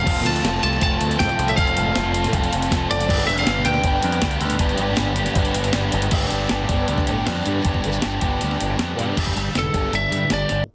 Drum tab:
CC |x---------------|----------------|x---------------|----------------|
HH |-xxxx-x-x-xxxxxx|xxx-x-xxxxxxx-xx|-xxxx-x-x-xxxxxx|xxx-x-xxxxxxx-xx|
SD |----o--o----o---|----o--o----o---|----o--o----o---|----o--o----o---|
BD |o-------o---o---|o-------o---o---|o-------o---o---|o-------o-------|

CC |x---------------|----------------|x---------------|
HH |x-x-x-x-x-x-x-x-|x-x-x-x-x-x-x-x-|x-x-x-x-x-x-x-x-|
SD |----o-------o---|----o----o--o---|----o-------o-o-|
BD |o-----o--o------|oo----o---------|oo----o---------|